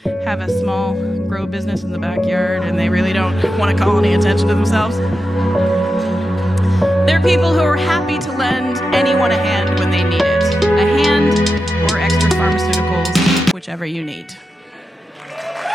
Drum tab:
HH |x-xxx---x--xx-x-|x-xxx---x--xx-x-|x-xxx---x--xx-x-|x-xxx---x--xx-x-|
SD |----------------|----------------|----------------|----------------|
BD |o------------o--|o---------------|o------------o--|o---------------|

HH |x-xxx---x--xx-x-|x-xxx---x--xx-x-|x-xxx---x--xx-x-|x-xxx---x--xx-x-|
SD |----------------|----------------|----------------|------------oo-o|
BD |o------------o--|o---------------|o------------o--|o-----o---------|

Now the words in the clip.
have a small grow business in the backyard and they really don't want to call any attention to themselves. They're people who are happy to lend anyone a hand when they need it a hand or extra pharmaceuticals, whichever you need.